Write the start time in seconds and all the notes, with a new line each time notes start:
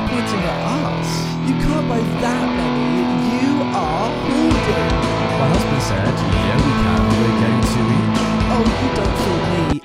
0.07 E3 A3
0.12 A2
0.34 E2 B2
0.39 E3
2.16 B2 E3
2.20 E2
2.42 E2 B2
2.47 E3
4.24 B2 E3
4.30 E2
4.49 A1 A2 E3 E4 A4 C5, kick, snare, tambourine, crash
4.55 A3
4.77 E2
4.90 kick
5.02 A1, snare, tambourine, crash
5.29 A1, tambourine
5.54 A1, kick, snare, crash
5.80 A1, tambourine
6.05 A1, snare, tambourine, crash
6.32 A2 E3 A3, kick, tambourine
6.36 A2
6.59 A1 A2 E3, kick, snare, tambourine, crash
6.63 A3
6.84 A1
6.97 kick
7.09 A1, snare, tambourine, crash
7.36 G2, tambourine
7.63 A1, kick, snare, crash
7.87 A1, tambourine
8.14 A1 E5, snare, tambourine, crash
8.40 A1 E3 A3, kick, tambourine
8.45 A2
8.65 G1 E2 B2 E4 G4 B4, kick, snare, tambourine, crash
8.71 E3
8.92 D2
9.05 kick
9.17 G1, snare, tambourine, crash
9.44 G1, tambourine
9.69 G1, kick, crash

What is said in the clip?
pointing at us. You can't buy that many. You are hoarding. My husband said, Yeah, we can. We're getting two each. Oh, you don't fool me.